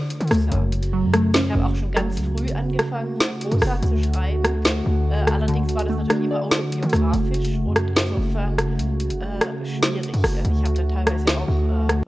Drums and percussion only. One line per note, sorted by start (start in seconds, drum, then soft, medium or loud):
0.10 closed hi-hat medium
0.21 closed hi-hat soft
0.28 cross-stick medium
0.28 closed hi-hat medium
0.28 open hi-hat medium
0.34 closed hi-hat soft
0.52 closed hi-hat medium
0.72 closed hi-hat medium
0.83 closed hi-hat medium
1.14 cross-stick loud
1.14 closed hi-hat medium
1.34 snare loud
1.34 closed hi-hat medium
1.96 cross-stick medium
1.96 closed hi-hat medium
2.17 closed hi-hat medium
2.38 closed hi-hat medium
2.48 closed hi-hat medium
2.79 cross-stick loud
2.79 closed hi-hat medium
3.20 snare loud
3.20 closed hi-hat medium
3.41 closed hi-hat medium
3.52 closed hi-hat medium
3.62 cross-stick loud
3.62 open hi-hat medium
3.83 closed hi-hat medium
4.03 closed hi-hat medium
4.14 closed hi-hat medium
4.45 cross-stick loud
4.45 closed hi-hat medium
4.65 snare loud
4.65 closed hi-hat medium
5.27 cross-stick loud
5.27 closed hi-hat medium
5.48 closed hi-hat medium
5.69 closed hi-hat medium
5.79 closed hi-hat medium
6.10 cross-stick loud
6.10 closed hi-hat medium
6.51 snare loud
6.51 closed hi-hat medium
6.72 closed hi-hat medium
6.83 closed hi-hat soft
6.89 cross-stick medium
6.89 closed hi-hat medium
6.89 open hi-hat medium
6.96 closed hi-hat soft
7.14 closed hi-hat medium
7.34 closed hi-hat medium
7.45 closed hi-hat medium
7.76 cross-stick loud
7.76 closed hi-hat medium
7.96 snare loud
7.96 closed hi-hat medium
8.58 cross-stick medium
8.58 closed hi-hat medium
8.79 closed hi-hat medium
9.00 closed hi-hat medium
9.10 closed hi-hat medium
9.41 cross-stick loud
9.41 closed hi-hat medium
9.82 snare loud
9.82 closed hi-hat medium
10.03 closed hi-hat medium
10.14 closed hi-hat medium
10.24 cross-stick medium
10.24 open hi-hat medium
10.45 closed hi-hat medium
10.65 closed hi-hat medium
10.76 closed hi-hat medium
11.07 cross-stick loud
11.07 closed hi-hat medium
11.27 snare loud
11.27 closed hi-hat medium
11.89 cross-stick medium
11.89 closed hi-hat medium